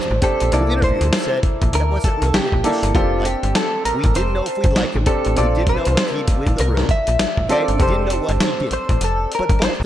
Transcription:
Already playing: C4 D4 G4 A4 C5
0.11 A1
0.22 C4 D4 G4 A4 C5, kick, closed hi-hat
0.40 A#1, closed hi-hat
0.52 C2 A#3 D4 E4 A4 D5, closed hi-hat
0.82 C5, kick, closed hi-hat
1.01 D2, closed hi-hat
1.13 snare, closed hi-hat
1.43 A#1, kick, closed hi-hat
1.62 A#1, kick, closed hi-hat
1.73 D2 A#4, closed hi-hat
2.04 A4, kick, closed hi-hat
2.22 C2, closed hi-hat
2.34 G4, snare, closed hi-hat
2.52 A#1, kick
2.64 A#3 D4 E4 A4, closed hi-hat
2.83 G1, closed hi-hat
2.94 F1 C4 D4 F4 G4 A4, kick, closed hi-hat
3.25 G4, closed hi-hat
3.43 G1, closed hi-hat
3.55 A4, snare, closed hi-hat
3.85 A1 A#4, closed hi-hat
4.04 A1, kick, closed hi-hat
4.15 F1 C5, closed hi-hat
4.46 closed hi-hat
4.64 G1, kick, closed hi-hat
4.76 A1, snare, closed hi-hat
4.96 A1
5.06 C4 D4 G4 A4, kick, closed hi-hat
5.25 A1, closed hi-hat
5.36 A#1 C4 D4 F4 A4 D5, closed hi-hat
5.67 C5, kick, closed hi-hat
5.85 C2, closed hi-hat
5.97 snare, closed hi-hat
6.12 A#4
6.28 A1, kick, closed hi-hat
6.47 A1, kick, closed hi-hat
6.58 C2 A#4, closed hi-hat
6.77 snare
6.89 E5, kick, closed hi-hat
7.07 A#1, closed hi-hat
7.19 snare, closed hi-hat
7.37 A1, kick
7.49 C4 D4 F4 A4 D5, closed hi-hat
7.68 G1, closed hi-hat
7.79 F1 C4 D4 G4 A4 C5, kick, closed hi-hat
8.10 closed hi-hat
8.29 G1, closed hi-hat
8.40 snare, closed hi-hat
8.71 A1 C5, closed hi-hat
8.89 A1, kick, closed hi-hat
9.01 F1 A4, closed hi-hat
9.32 A#4, closed hi-hat
9.49 G1, kick, closed hi-hat
9.62 C5, snare, closed hi-hat

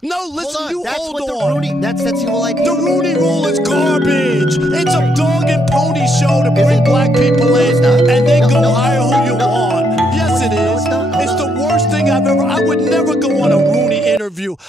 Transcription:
1.40 D3 D5
1.56 F#3
1.70 C#4
1.84 F#3
2.00 C#4 C#5
2.13 B3
2.28 C#4 E5
2.42 D4
2.57 C#4 D5
2.72 D4
2.86 C#4 C#5
3.01 F#3
3.15 E3 B4
3.29 G#3
3.44 C#4 G#4
3.58 G#3
3.71 C#4 F#4
3.79 F#4
3.86 B3 F#4
3.94 F#4
4.01 G#3 F#4
4.11 F#4
4.15 A3 F#4
4.25 F#4
4.30 D3 F#4
4.40 E3 F#4
4.48 F#4
4.55 C#4 F#4
4.63 F#4
4.71 E3 F#4
4.79 F#4
4.86 B2 F#5
5.01 E3
5.15 D4
5.30 E3
5.42 D5 E5
5.57 C#5
5.72 D5 G#5
5.86 E5
6.00 B2 F#5
6.14 E3
6.29 D4 E5
6.42 E3
6.56 B2 D5
6.72 A3
6.86 D4 C#5
7.00 A3
7.14 D4 B4
7.21 B4
7.28 C#4 B4
7.35 B4
7.41 D4 B4
7.48 B4
7.55 E4 B4
7.62 B4
7.70 B2 B4
7.77 B4
7.84 G#3 B4
7.91 B4
7.99 F4 B4
8.06 B4
8.12 G#3 B4
8.20 B4
8.26 B2 D5
8.40 A3
8.55 E4 E5
8.69 A3
8.84 E4 F#5
8.98 D4
9.12 E4 G#5
9.26 F#4
9.40 E4 F#5
9.56 F#4
9.71 E4 E5
9.85 A3
9.98 F#2 A5
10.13 A3
10.28 E4 F#5
10.42 A3
10.57 E4 E5
10.71 D4
10.86 E4 E5
11.00 F#4
11.13 E4 F#5
11.28 F#4
11.43 E4
11.56 A3
11.69 A2 F5
11.85 G3
12.00 C#4 D#5
12.14 G3
12.29 C#4 C#5
12.42 B3
12.57 C#4 A4
12.71 D#4
12.87 C#4 B4
13.01 D#4
13.15 C#4
13.29 G3 C#5
13.39 D3 F#3 E4
13.44 D5
13.52 D5
13.59 D5
13.66 D5
13.74 D5
13.81 D5
13.88 D5
13.96 D5
14.03 D5
14.11 D5

